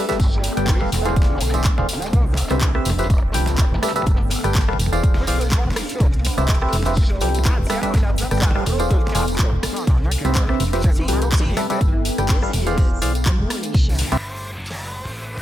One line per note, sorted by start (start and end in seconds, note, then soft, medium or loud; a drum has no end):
0.00 1.17 B3 medium
0.00 1.16 A4 medium
0.00 0.20 E5 medium
0.00 1.16 G5 medium
0.09 0.18 G3 loud
0.09 0.18 G4 medium
0.09 0.18 A4 medium
0.09 0.18 B4 medium
0.09 0.18 E5 loud
0.09 closed hi-hat medium
0.09 tambourine medium
0.20 0.49 G1 loud
0.20 kick loud
0.20 closed hi-hat medium
0.20 tambourine soft
0.44 2.13 F5 medium
0.44 open hi-hat loud
0.44 tambourine medium
0.57 0.85 G1 medium
0.57 0.78 G3 medium
0.57 0.78 G4 medium
0.57 0.78 A4 medium
0.57 0.78 B4 medium
0.57 0.78 G5 loud
0.57 closed hi-hat soft
0.57 tambourine medium
0.67 kick loud
0.67 clap loud
0.67 closed hi-hat medium
0.67 tambourine soft
0.81 0.90 G3 medium
0.81 0.90 G4 medium
0.81 0.90 A4 medium
0.81 0.90 B4 medium
0.81 0.90 F5 medium
0.92 1.42 E1 medium
0.92 open hi-hat loud
0.92 tambourine medium
1.05 1.38 E3 medium
1.05 1.38 G#4 medium
1.05 1.38 C5 medium
1.05 1.38 D5 medium
1.05 1.38 F5 loud
1.05 closed hi-hat soft
1.05 tambourine soft
1.16 2.53 D4 medium
1.16 kick loud
1.16 closed hi-hat medium
1.16 tambourine soft
1.41 1.70 B1 loud
1.41 open hi-hat loud
1.41 tambourine loud
1.54 1.69 E3 medium
1.54 1.69 G#4 medium
1.54 1.69 C5 medium
1.54 1.69 D5 medium
1.54 1.69 E5 medium
1.54 closed hi-hat soft
1.54 tambourine medium
1.64 kick loud
1.64 clap loud
1.64 closed hi-hat medium
1.64 tambourine soft
1.78 1.85 E1 medium
1.78 1.87 E3 medium
1.78 1.87 G#4 medium
1.78 1.87 C5 medium
1.78 1.87 D5 medium
1.78 1.87 F5 loud
1.89 open hi-hat medium
1.89 tambourine loud
2.02 closed hi-hat soft
2.02 tambourine medium
2.13 2.42 C2 loud
2.13 kick loud
2.13 closed hi-hat medium
2.13 tambourine soft
2.37 open hi-hat loud
2.37 tambourine medium
2.50 2.79 C2 medium
2.50 2.72 C4 medium
2.50 2.72 G4 medium
2.50 2.72 B4 medium
2.50 2.72 C5 medium
2.50 2.72 E5 loud
2.50 cross-stick medium
2.50 closed hi-hat soft
2.50 tambourine medium
2.57 4.07 E5 medium
2.57 5.03 G5 medium
2.57 clap loud
2.62 kick loud
2.62 closed hi-hat medium
2.62 tambourine soft
2.75 2.90 C4 medium
2.75 2.90 G4 medium
2.75 2.90 B4 medium
2.75 2.90 C5 medium
2.75 2.90 E5 loud
2.75 cross-stick medium
2.85 3.36 F1 medium
2.85 open hi-hat medium
2.85 tambourine loud
2.99 3.08 F3 medium
2.99 3.08 G4 medium
2.99 3.08 B4 medium
2.99 3.08 C5 medium
2.99 3.08 E5 loud
2.99 closed hi-hat soft
2.99 tambourine soft
3.10 5.04 B3 medium
3.10 kick loud
3.10 closed hi-hat medium
3.10 tambourine soft
3.34 3.63 C2 loud
3.34 3.80 F3 medium
3.34 3.80 G4 medium
3.34 3.80 A4 medium
3.34 3.80 B4 medium
3.34 3.80 G5 medium
3.34 open hi-hat loud
3.34 tambourine medium
3.47 closed hi-hat soft
3.47 tambourine medium
3.54 5.04 A4 medium
3.58 kick loud
3.58 clap loud
3.58 closed hi-hat medium
3.58 tambourine soft
3.72 3.78 F1 medium
3.82 3.93 G3 medium
3.82 3.93 G4 medium
3.82 3.93 A4 medium
3.82 3.93 B4 medium
3.82 3.93 E5 loud
3.82 cross-stick medium
3.82 open hi-hat medium
3.82 tambourine loud
3.96 4.05 G3 medium
3.96 4.05 G4 medium
3.96 4.05 A4 medium
3.96 4.05 B4 medium
3.96 4.05 E5 loud
3.96 closed hi-hat medium
3.96 tambourine medium
4.06 4.36 G1 loud
4.06 kick loud
4.06 closed hi-hat medium
4.06 tambourine soft
4.31 open hi-hat loud
4.31 tambourine medium
4.44 4.73 G1 medium
4.44 4.65 G3 medium
4.44 4.65 G4 medium
4.44 4.65 A4 medium
4.44 4.65 B4 medium
4.44 6.00 F5 medium
4.44 4.65 G5 loud
4.44 cross-stick medium
4.44 closed hi-hat soft
4.44 tambourine soft
4.55 kick loud
4.55 clap loud
4.55 closed hi-hat medium
4.55 tambourine soft
4.68 4.77 G3 medium
4.68 4.77 G4 medium
4.68 4.77 A4 medium
4.68 4.77 B4 medium
4.68 4.77 F5 loud
4.68 cross-stick medium
4.79 5.29 E1 loud
4.79 open hi-hat medium
4.79 tambourine medium
4.92 5.25 E3 medium
4.92 5.25 G#4 medium
4.92 5.25 C5 medium
4.92 5.25 D5 medium
4.92 5.25 F5 loud
4.92 closed hi-hat soft
4.92 tambourine soft
5.03 6.40 D4 medium
5.03 kick loud
5.03 closed hi-hat medium
5.03 tambourine soft
5.27 5.57 B1 loud
5.27 5.38 E3 medium
5.27 5.38 G#4 medium
5.27 5.38 C5 medium
5.27 5.38 D5 medium
5.27 5.38 F5 medium
5.27 open hi-hat loud
5.27 tambourine loud
5.41 closed hi-hat soft
5.41 tambourine soft
5.52 kick loud
5.52 clap loud
5.52 closed hi-hat medium
5.65 5.72 E1 medium
5.76 cross-stick medium
5.76 open hi-hat medium
5.76 tambourine medium
5.89 closed hi-hat medium
5.89 tambourine medium
6.00 6.30 C2 loud
6.00 kick loud
6.00 closed hi-hat medium
6.00 tambourine soft
6.25 open hi-hat loud
6.25 tambourine medium
6.38 6.66 C2 medium
6.38 6.59 C4 medium
6.38 6.59 G4 medium
6.38 6.59 B4 medium
6.38 6.59 C5 medium
6.38 6.59 E5 loud
6.38 cross-stick medium
6.38 closed hi-hat medium
6.38 tambourine soft
6.44 7.94 E5 medium
6.44 8.91 G5 medium
6.44 clap loud
6.48 kick loud
6.48 closed hi-hat medium
6.48 tambourine soft
6.62 6.77 C4 medium
6.62 6.77 G4 medium
6.62 6.77 B4 medium
6.62 6.77 C5 medium
6.62 6.77 E5 loud
6.62 cross-stick medium
6.73 7.23 F1 loud
6.73 open hi-hat medium
6.73 tambourine medium
6.85 6.95 F3 medium
6.85 6.95 G4 medium
6.85 6.95 B4 medium
6.85 6.95 C5 medium
6.85 6.95 E5 loud
6.85 closed hi-hat medium
6.85 tambourine soft
6.97 8.91 B3 medium
6.97 kick loud
6.97 closed hi-hat medium
6.97 tambourine soft
7.21 7.51 C2 loud
7.21 7.67 F3 medium
7.21 7.67 G4 medium
7.21 7.67 A4 medium
7.21 7.67 B4 medium
7.21 7.67 G5 medium
7.21 open hi-hat loud
7.21 tambourine medium
7.28 8.91 A4 medium
7.34 closed hi-hat medium
7.34 tambourine soft
7.45 kick loud
7.45 clap loud
7.45 closed hi-hat medium
7.45 tambourine soft
7.59 7.66 F1 medium
7.70 7.80 G3 medium
7.70 7.80 G4 medium
7.70 7.80 A4 medium
7.70 7.80 B4 medium
7.70 7.80 E5 loud
7.70 cross-stick medium
7.70 open hi-hat medium
7.70 tambourine medium
7.83 7.93 G3 loud
7.83 7.93 G4 medium
7.83 7.93 A4 medium
7.83 7.93 B4 medium
7.83 7.93 E5 loud
7.83 closed hi-hat medium
7.83 tambourine medium
7.94 8.23 G1 loud
7.94 kick loud
7.94 closed hi-hat medium
7.94 tambourine soft
8.18 open hi-hat loud
8.18 tambourine medium
8.31 8.60 G1 medium
8.31 8.52 G3 medium
8.31 8.52 G4 medium
8.31 8.52 A4 medium
8.31 8.52 B4 medium
8.31 8.52 G5 loud
8.31 cross-stick medium
8.31 closed hi-hat medium
8.31 tambourine soft
8.38 9.87 F5 medium
8.38 clap loud
8.42 kick loud
8.42 closed hi-hat medium
8.42 tambourine soft
8.55 8.64 G3 medium
8.55 8.64 G4 medium
8.55 8.64 A4 medium
8.55 8.64 B4 medium
8.55 8.64 F5 loud
8.55 cross-stick medium
8.66 8.96 E1 loud
8.66 open hi-hat medium
8.66 tambourine medium
8.79 9.12 E3 medium
8.79 9.12 G#4 medium
8.79 9.12 C5 medium
8.79 9.12 D5 medium
8.79 9.12 F5 loud
8.79 closed hi-hat medium
8.79 tambourine medium
8.91 10.27 D4 medium
8.91 kick loud
8.91 closed hi-hat medium
8.91 tambourine soft
9.15 9.44 E1 medium
9.15 9.26 E3 medium
9.15 9.26 G#4 medium
9.15 9.26 C5 medium
9.15 9.26 D5 medium
9.15 9.26 F5 loud
9.15 open hi-hat loud
9.15 tambourine medium
9.27 closed hi-hat medium
9.27 tambourine medium
9.38 kick loud
9.38 clap loud
9.38 closed hi-hat medium
9.52 9.59 E1 loud
9.63 cross-stick medium
9.63 open hi-hat medium
9.63 tambourine medium
9.76 closed hi-hat medium
9.76 tambourine soft
9.87 10.17 C2 loud
9.87 kick loud
9.87 closed hi-hat medium
10.11 12.78 G5 medium
10.11 open hi-hat loud
10.11 tambourine medium
10.25 10.53 C2 medium
10.25 10.46 C4 medium
10.25 10.46 G4 medium
10.25 10.46 B4 medium
10.25 10.46 C5 medium
10.25 10.46 E5 loud
10.25 cross-stick medium
10.25 closed hi-hat medium
10.25 tambourine medium
10.31 11.81 E5 medium
10.31 clap loud
10.36 kick loud
10.36 closed hi-hat medium
10.36 tambourine soft
10.49 10.64 C4 medium
10.49 10.64 G4 medium
10.49 10.64 B4 medium
10.49 10.64 C5 medium
10.49 10.64 E5 loud
10.49 cross-stick medium
10.60 11.10 F1 medium
10.60 open hi-hat medium
10.60 tambourine medium
10.73 10.82 F3 medium
10.73 10.82 G4 medium
10.73 10.82 B4 medium
10.73 10.82 C5 medium
10.73 10.82 E5 loud
10.73 closed hi-hat medium
10.73 tambourine soft
10.84 12.78 B3 medium
10.84 kick loud
10.84 closed hi-hat medium
10.84 tambourine soft
11.08 11.38 C2 medium
11.08 11.54 F3 medium
11.08 11.54 G4 medium
11.08 11.54 A4 medium
11.08 11.54 B4 medium
11.08 11.54 G5 medium
11.08 open hi-hat loud
11.08 tambourine medium
11.22 12.78 A4 medium
11.22 closed hi-hat medium
11.22 tambourine medium
11.32 kick loud
11.32 clap loud
11.32 closed hi-hat medium
11.32 tambourine soft
11.46 11.53 F1 medium
11.57 11.67 G3 medium
11.57 11.67 G4 medium
11.57 11.67 A4 medium
11.57 11.67 B4 medium
11.57 11.67 E5 loud
11.57 cross-stick medium
11.57 open hi-hat medium
11.57 tambourine medium
11.70 11.80 G3 loud
11.70 11.80 G4 medium
11.70 11.80 A4 medium
11.70 11.80 B4 medium
11.70 11.80 E5 loud
11.70 closed hi-hat medium
11.70 tambourine medium
11.81 12.10 G1 loud
11.81 kick loud
11.81 closed hi-hat medium
11.81 tambourine soft
12.05 open hi-hat loud
12.05 tambourine medium
12.18 12.47 G1 medium
12.18 12.39 G3 medium
12.18 12.39 G4 medium
12.18 12.39 A4 medium
12.18 12.39 B4 medium
12.18 12.39 G5 loud
12.18 cross-stick medium
12.18 closed hi-hat medium
12.18 tambourine medium
12.25 13.75 F5 medium
12.25 clap loud
12.29 kick loud
12.29 closed hi-hat medium
12.29 tambourine soft
12.42 12.52 G3 medium
12.42 12.51 G4 medium
12.42 12.51 A4 medium
12.42 12.52 B4 medium
12.42 12.51 F5 loud
12.42 cross-stick medium
12.53 13.03 E1 loud
12.53 open hi-hat loud
12.53 tambourine medium
12.66 12.99 E3 medium
12.66 12.99 G#4 medium
12.66 12.99 C5 medium
12.66 12.99 D5 medium
12.66 12.99 F5 loud
12.66 closed hi-hat medium
12.66 tambourine soft
12.78 14.14 D4 medium
12.78 kick loud
12.78 closed hi-hat medium
12.78 tambourine soft
13.02 13.31 B1 loud
13.02 13.13 E3 medium
13.02 13.13 G#4 medium
13.02 13.13 C5 medium
13.02 13.13 D5 medium
13.02 13.13 F5 loud
13.02 open hi-hat loud
13.02 tambourine medium
13.15 closed hi-hat medium
13.15 tambourine medium
13.26 kick loud
13.26 clap loud
13.26 closed hi-hat medium
13.26 tambourine soft
13.39 13.46 E1 medium
13.50 cross-stick medium
13.50 open hi-hat medium
13.50 tambourine medium
13.63 closed hi-hat medium
13.63 tambourine medium
13.74 14.04 C2 loud
13.74 kick loud
13.74 closed hi-hat medium
13.74 tambourine soft
13.91 14.18 E5 medium
13.99 open hi-hat loud
13.99 tambourine medium
14.12 14.18 C2 medium
14.12 14.18 C4 medium
14.12 14.18 G4 medium
14.12 14.18 B4 medium
14.12 14.18 C5 medium
14.12 14.18 E5 medium
14.12 cross-stick medium
14.12 closed hi-hat soft
14.12 tambourine soft